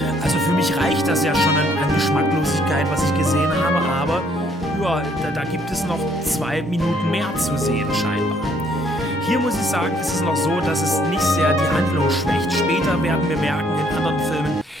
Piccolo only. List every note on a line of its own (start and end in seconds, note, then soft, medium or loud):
0.11 0.17 G#5 medium
0.25 0.80 A#5 medium
0.79 1.33 G5 medium
1.34 1.72 A#5 medium
1.76 1.82 G#5 medium
1.89 2.45 G5 medium
2.43 2.71 G#5 medium
2.71 2.77 A#5 medium
2.98 3.28 C6 medium
3.26 3.54 D#6 medium
3.53 3.79 C#6 medium
3.80 3.86 C6 medium
4.08 4.33 A#5 medium
4.35 4.41 G#5 medium
4.62 6.49 G5 medium
6.80 7.18 C6 medium
7.21 7.27 C#6 medium
7.35 7.86 D#6 medium
7.89 8.45 C6 medium
8.44 8.83 A#5 medium
8.84 9.00 G#5 medium
8.99 9.55 A#5 medium
9.54 10.09 G5 medium
10.08 10.48 A#5 medium
10.48 10.63 G#5 medium
10.61 11.16 G5 medium
11.16 11.55 D#6 medium
11.57 11.70 C#6 medium
11.71 11.77 C6 medium
11.98 12.05 A#5 medium
12.25 12.54 G#5 medium
12.52 12.80 A#5 medium
12.79 13.06 C6 medium
13.07 13.13 A#5 medium
13.36 14.61 G#5 medium